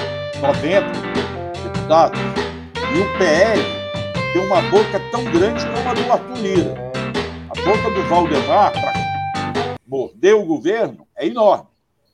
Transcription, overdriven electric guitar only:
0.00 0.31 D5 medium
2.77 3.57 C5 medium
3.58 4.17 D5 medium
4.17 4.57 C5 loud
4.58 5.69 A#4 medium
5.69 6.32 A4 medium
7.58 8.33 C5 medium
8.36 8.76 D5 medium
8.77 9.77 G5 medium

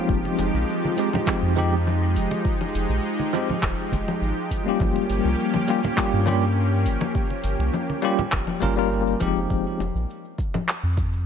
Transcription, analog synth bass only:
0.09 0.20 F1 loud
0.39 0.50 F1 medium
0.54 0.64 A#1 medium
1.42 2.17 F2 medium
2.16 2.27 F1 medium
2.75 2.86 F1 medium
2.89 3.00 A#1 medium
3.62 3.74 D#1 medium
3.92 4.03 F1 medium
4.21 4.33 G#1 medium
4.80 4.91 G1 medium
5.09 5.21 G1 medium
5.24 5.35 C2 medium
6.13 6.87 G2 medium
6.85 6.97 G1 medium
7.44 7.55 G1 medium
7.59 7.70 C2 medium
8.32 8.44 F1 medium
8.62 9.15 G1 loud
9.21 9.32 F1 medium
9.36 9.47 F1 loud
9.50 9.62 F1 medium
9.79 9.91 F1 medium
9.95 10.05 A#1 medium
10.83 11.26 F2 medium

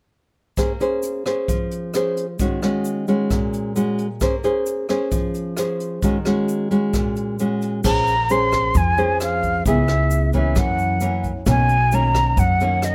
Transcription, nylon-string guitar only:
0.58 1.46 A#3 medium
0.58 0.71 C#4 soft
0.58 0.71 G#4 soft
0.58 0.71 C5 medium
0.80 1.22 C#4 soft
0.80 1.22 G#4 medium
0.80 1.23 C5 medium
1.26 1.90 C#4 soft
1.26 1.90 G#4 medium
1.26 1.91 C5 medium
1.48 2.37 F3 medium
1.94 2.25 C#4 soft
1.94 2.25 G#4 soft
1.94 2.25 C5 medium
2.40 3.29 D#3 medium
2.40 2.59 G#3 soft
2.40 2.59 C#4 soft
2.40 2.60 F#4 medium
2.63 3.04 G#3 soft
2.63 3.05 C#4 medium
2.63 3.05 F#4 medium
3.08 3.72 G#3 soft
3.08 3.73 C#4 medium
3.08 3.73 F#4 medium
3.31 4.19 A#2 medium
3.76 4.06 G#3 soft
3.76 4.06 C#4 soft
3.76 4.07 F#4 medium
4.21 5.10 A#3 medium
4.21 4.35 C#4 soft
4.21 4.35 G#4 medium
4.21 4.35 C5 medium
4.44 4.86 C#4 medium
4.44 4.86 G#4 medium
4.44 4.86 C5 medium
4.89 5.54 C#4 medium
4.89 5.54 G#4 medium
4.89 5.54 C5 medium
5.12 6.01 F3 medium
5.58 6.01 C#4 soft
5.58 6.02 G#4 soft
5.58 6.02 C5 medium
6.03 6.92 D#3 medium
6.03 6.16 G#3 soft
6.03 6.17 C#4 soft
6.03 6.17 F#4 soft
6.26 6.68 G#3 medium
6.26 6.68 C#4 soft
6.26 6.68 F#4 medium
6.71 7.35 G#3 soft
6.71 7.36 C#4 medium
6.71 7.36 F#4 medium
6.94 7.82 A#2 medium
7.40 7.83 G#3 soft
7.40 7.83 C#4 soft
7.40 7.84 F#4 medium
7.84 8.73 A#3 medium
7.84 8.14 C#4 soft
7.84 8.14 G#4 medium
7.84 8.14 C5 medium
8.30 8.75 C#4 soft
8.30 8.75 G#4 soft
8.30 8.75 C5 soft
8.76 9.64 F3 soft
8.98 9.62 C#4 medium
8.98 9.62 G#4 soft
8.98 9.62 C5 medium
9.67 10.55 C#3 soft
9.67 10.31 B3 medium
9.67 10.31 E4 medium
9.67 10.31 G#4 medium
10.34 10.98 E3 medium
10.34 10.99 A#3 medium
10.34 10.99 C#4 medium
10.57 11.45 F#2 soft
11.01 11.31 E3 soft
11.01 11.31 A#3 soft
11.01 11.31 C#4 soft
11.46 12.35 B2 soft
11.46 11.76 D#3 soft
11.46 11.76 A#3 soft
11.46 11.76 C#4 medium
11.92 12.57 D#3 medium
11.92 12.57 A#3 soft
11.92 12.57 C#4 medium
12.38 12.94 F#2 soft
12.61 12.94 D#3 medium
12.61 12.94 A#3 medium
12.61 12.94 C#4 medium

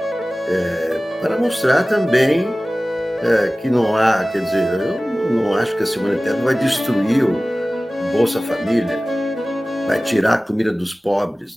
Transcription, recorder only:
0.01 0.14 C#5 medium
0.12 0.21 B4 medium
0.19 0.23 A4 medium
0.19 0.33 B4 loud
0.31 0.89 C#5 loud
0.89 1.26 D5 medium
1.27 1.40 B4 medium
1.43 1.50 D5 medium
1.48 1.88 C#5 loud
1.87 2.07 E5 medium
2.07 2.35 D5 medium
2.36 2.44 C#5 medium
2.44 2.67 A4 medium
2.65 3.20 B4 medium
3.18 3.25 D5 medium
3.23 3.55 C#5 medium
3.80 4.21 C#5 medium
4.20 4.79 E5 loud
4.79 5.00 D5 medium
4.98 5.96 A4 medium
5.97 6.18 B4 medium
6.17 6.56 C#5 medium
6.55 6.77 E5 medium
6.75 7.03 D5 medium
7.04 7.13 C#5 medium
7.11 7.32 A4 medium
7.31 7.91 B4 medium
7.90 8.22 C#5 medium
8.48 8.66 D5 loud
8.66 8.72 E5 medium
8.88 8.94 D5 medium
9.06 9.33 C#5 medium
9.36 9.46 B4 medium
9.45 9.63 C#5 medium
9.64 9.93 C#5 medium
9.92 10.02 D5 medium
10.03 10.09 C#5 medium

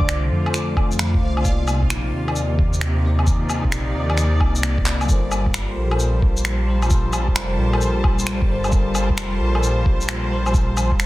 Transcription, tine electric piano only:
0.00 0.42 D3 medium
0.00 0.45 A3 medium
0.00 0.47 F4 medium
0.00 0.50 C5 loud
0.42 1.18 D3 medium
0.42 1.20 A3 medium
0.47 1.21 F4 medium
0.47 1.22 C5 medium
1.20 1.42 D3 medium
1.20 1.43 A3 medium
1.20 1.43 F4 medium
1.24 1.44 C5 medium
1.41 2.22 C3 loud
1.41 2.24 A#3 medium
1.46 2.25 D#4 medium
1.46 2.26 D5 loud
2.24 3.00 C3 medium
2.24 3.02 A#3 medium
2.29 3.03 D#4 medium
2.29 3.04 D5 medium
3.02 3.22 C3 medium
3.02 3.24 A#3 medium
3.02 3.25 D#4 medium
3.02 3.26 D5 medium
3.23 4.04 C3 medium
3.23 4.06 A#3 medium
3.28 4.07 D#4 medium
3.28 4.08 D5 loud
4.06 4.82 C3 medium
4.06 4.83 A#3 medium
4.11 4.85 D#4 medium
4.11 4.86 D5 medium
4.84 5.06 C3 medium
4.84 5.06 A#3 medium
4.84 5.07 D#4 medium
4.88 5.08 D5 medium
5.05 5.86 G3 medium
5.05 5.87 F4 medium
5.09 5.88 A4 medium
5.09 5.89 A#4 medium
5.09 5.90 C5 loud
5.88 6.64 G3 medium
5.88 6.65 F4 medium
5.88 6.66 A4 medium
5.94 6.67 A#4 medium
5.94 6.68 C5 medium
6.66 6.85 G3 medium
6.66 6.87 F4 medium
6.66 6.89 A4 medium
6.66 6.89 A#4 medium
6.70 6.90 C5 medium
6.86 7.68 G3 loud
6.86 7.69 F4 medium
6.86 7.70 A4 medium
6.92 7.71 A#4 medium
6.92 7.72 C5 loud
7.69 8.46 G3 medium
7.69 8.47 F4 medium
7.74 8.48 A4 medium
7.74 8.49 A#4 medium
7.74 8.50 C5 medium
8.48 8.67 G3 medium
8.48 8.69 F4 medium
8.48 8.70 A4 medium
8.48 8.71 A#4 medium
8.48 8.71 C5 medium
8.68 9.50 G3 loud
8.68 9.51 F4 medium
8.72 9.52 A4 medium
8.72 9.53 A#4 medium
8.72 9.54 C5 loud
9.51 10.27 G3 medium
9.51 10.28 F4 medium
9.51 10.29 A4 medium
9.57 10.30 A#4 medium
9.57 10.31 C5 medium
10.30 10.49 G3 medium
10.30 10.51 F4 medium
10.30 10.52 A4 medium
10.30 10.53 A#4 medium
10.30 10.53 C5 medium
10.50 11.05 G3 medium
10.50 11.05 F4 medium
10.50 11.05 A4 medium
10.56 11.05 A#4 medium
10.56 11.05 C5 loud

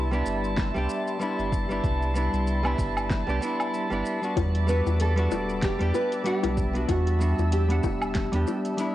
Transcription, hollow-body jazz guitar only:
0.11 0.71 G3 medium
0.11 0.71 B3 medium
0.11 0.72 D4 medium
0.11 0.73 E4 medium
0.74 1.17 G3 medium
0.74 1.17 B3 medium
0.74 1.18 D4 medium
0.74 1.19 G4 loud
1.19 1.65 G3 medium
1.19 1.66 B3 medium
1.19 1.67 D4 medium
1.19 1.67 E4 medium
1.69 2.12 G3 medium
1.69 2.12 B3 medium
1.69 2.13 D4 medium
1.69 2.13 E4 medium
2.14 2.60 G3 medium
2.14 2.61 B3 medium
2.14 2.61 D4 medium
2.14 2.62 E4 medium
2.63 3.23 G3 medium
2.63 3.24 B3 medium
2.63 3.24 D4 medium
2.63 3.25 E4 medium
3.27 3.38 G3 medium
3.27 3.39 B3 medium
3.27 3.40 D4 medium
3.27 3.40 G4 loud
3.41 3.87 G3 medium
3.41 3.87 B3 medium
3.41 3.88 D4 medium
3.41 3.88 E4 medium
3.90 4.18 G3 medium
3.90 4.19 B3 medium
3.90 4.19 D4 medium
3.90 4.20 E4 medium
4.22 4.64 G3 medium
4.22 4.65 B3 medium
4.22 4.65 D4 medium
4.22 4.66 F#4 medium
4.67 5.13 G3 medium
4.67 5.13 B3 medium
4.67 5.14 D4 medium
4.67 5.14 F#4 medium
5.16 5.76 G3 medium
5.16 5.76 B3 medium
5.16 5.77 D4 medium
5.16 5.77 F#4 medium
5.79 6.22 G3 medium
5.79 6.22 B3 medium
5.79 6.23 D4 medium
5.79 6.24 G4 loud
6.24 6.70 G3 medium
6.24 6.71 B3 medium
6.24 6.71 D4 medium
6.24 6.72 F#5 medium
6.73 7.16 G3 medium
6.73 7.17 B3 medium
6.73 7.17 D4 medium
6.73 7.18 F#4 medium
7.19 7.65 G3 medium
7.19 7.66 B3 medium
7.19 7.66 D4 medium
7.19 7.67 F#4 medium
7.68 8.28 G3 medium
7.68 8.29 B3 medium
7.68 8.29 D4 medium
7.68 8.30 F#5 medium
8.32 8.75 G3 loud
8.32 8.75 B3 medium
8.32 8.76 D4 medium
8.32 8.76 G4 loud
8.77 8.94 G3 medium
8.77 8.94 B3 medium
8.77 8.94 D4 medium
8.77 8.94 E4 loud

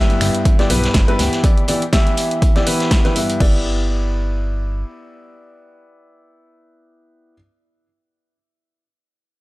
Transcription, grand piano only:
0.00 0.56 G2 loud
0.00 0.56 B3 medium
0.00 0.56 E4 medium
0.00 0.56 G4 medium
0.00 0.56 E5 loud
0.59 0.68 G2 loud
0.59 0.68 B3 medium
0.59 0.68 E4 medium
0.59 0.68 G4 medium
0.59 0.68 D5 loud
0.70 1.05 G2 medium
0.70 1.05 B3 medium
0.70 1.05 E4 medium
0.70 1.05 G4 medium
0.70 1.05 B4 medium
1.08 1.17 G2 medium
1.08 1.17 B3 medium
1.08 1.17 E4 medium
1.08 1.17 G4 medium
1.08 1.17 B4 loud
1.19 1.41 E3 medium
1.19 1.41 B3 medium
1.19 1.41 E4 medium
1.19 1.41 G4 medium
1.19 1.41 E5 medium
1.44 1.63 E3 medium
1.44 1.63 B3 medium
1.44 1.63 E4 medium
1.44 1.63 G4 medium
1.44 1.63 D5 medium
1.68 1.81 E3 medium
1.68 1.81 B3 medium
1.68 1.81 E4 medium
1.68 1.81 G4 medium
1.68 1.81 D5 medium
1.93 2.52 E3 loud
1.93 2.52 B3 medium
1.93 2.52 E4 medium
1.93 2.52 G4 medium
1.93 2.52 E5 loud
2.56 2.64 E3 loud
2.56 2.64 B3 medium
2.56 2.64 E4 medium
2.56 2.64 G4 medium
2.56 2.64 D5 loud
2.67 3.02 E3 medium
2.67 3.02 B3 medium
2.67 3.02 E4 medium
2.67 3.02 G4 medium
2.67 3.02 B4 medium
3.05 3.14 E3 medium
3.05 3.14 B3 medium
3.05 3.14 E4 medium
3.05 3.14 G4 medium
3.05 3.14 B4 medium
3.16 3.38 G2 medium
3.16 3.38 B3 medium
3.16 3.38 E4 medium
3.16 3.38 G4 medium
3.16 3.38 E5 medium
3.40 7.34 B3 medium
3.40 7.34 E4 medium
3.40 7.34 G4 medium
3.40 7.34 D5 loud

